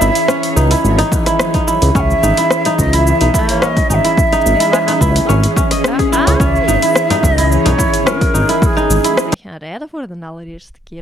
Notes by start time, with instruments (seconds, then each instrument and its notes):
Already playing: synth drone E3 C#4 G#4 C#5, kora C#4, ney E5
0.01 analog synth bass G#1, kora E4, shaker
0.15 open hi-hat, shaker
0.28 kora C#4, cross-stick, shaker
0.43 open hi-hat, shaker
0.56 analog synth bass C#2, kora D#4, shaker
0.71 kora E4, open hi-hat, shaker
0.84 analog synth bass G#1, shaker
0.98 kora D#4, open hi-hat, shaker
1.12 kick, shaker
1.26 kora E4, cross-stick, open hi-hat, shaker
1.39 cross-stick, shaker
1.54 kora D#4, kick, open hi-hat, shaker
1.67 kora E4, shaker
1.82 analog synth bass C#2, open hi-hat, shaker
1.95 analog synth bass C#2, kora C#4, ney G#5, kick, shaker
2.00 ney E5
2.10 shaker
2.23 analog synth bass G#1, kora D#4, shaker
2.37 kora E4, open hi-hat, shaker
2.50 cross-stick, shaker
2.65 kora D#4, open hi-hat, shaker
2.78 analog synth bass C#2, ney D#5, kick, shaker
2.93 kora E4, ney E5, open hi-hat, shaker
3.07 shaker
3.21 analog synth bass B1, kora D#4, open hi-hat, shaker
3.34 kora E4, kick, shaker
3.49 ney C#5, open hi-hat, shaker
3.62 kora C#4, ney D#5, cross-stick, shaker
3.77 kick, open hi-hat, shaker
3.90 analog synth bass G#1, kora D#4, ney G#5, shaker
3.94 ney E5
4.05 kora E4, open hi-hat, shaker
4.17 kick, shaker
4.32 kora D#4, open hi-hat, shaker
4.45 analog synth bass G#1, shaker
4.60 kora E4, open hi-hat, shaker
4.73 cross-stick, shaker
4.88 kora D#4, open hi-hat, shaker
5.01 analog synth bass C#2, kora E4, kick, shaker
5.16 open hi-hat, shaker
5.29 analog synth bass G#1, kora C#4, swell, shaker
5.43 open hi-hat, shaker
5.56 kora C#4, kick, shaker
5.71 kora D#5, cross-stick, open hi-hat, shaker
5.84 cross-stick, shaker
5.99 kora G#4, kick, open hi-hat, shaker
6.12 kora E4, shaker
6.27 analog synth bass C#2, kora C#4, open hi-hat, shaker
6.40 analog synth bass C#2, kora C#4, ney E5, kick, shaker
6.56 shaker
6.68 analog synth bass G#1, kora D#4, shaker
6.82 kora E4, open hi-hat, shaker
6.96 cross-stick, shaker
7.10 kora D#4, open hi-hat, frame drum, shaker
7.23 analog synth bass C#2, ney D#5, kick, frame drum, shaker
7.38 kora E4, open hi-hat, shaker
7.51 ney C#5, shaker
7.65 analog synth bass B1, kora D#4, open hi-hat, frame drum, shaker
7.78 kora E4, kick, shaker
7.94 open hi-hat, shaker
8.06 kora C#4, ney A#4, cross-stick, shaker
8.21 kick, open hi-hat, shaker
8.34 analog synth bass G#1, kora D#4, shaker
8.49 kora E4, open hi-hat, shaker
8.62 ney G#4 A#4, kick, shaker
8.77 kora D#4, shaker
8.90 analog synth bass G#1, shaker
9.04 kora E4, open hi-hat, shaker
9.17 cross-stick, shaker